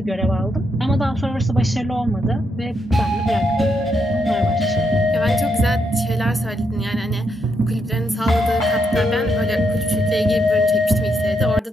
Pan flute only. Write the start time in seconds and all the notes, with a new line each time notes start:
2.93 G#5
3.27 F5
3.58 C#5
3.85 F5
3.93 D#5
4.25 F5
4.60 D#5
5.27 F5
8.29 F5
8.61 D#5
8.95 A#4
9.28 D#5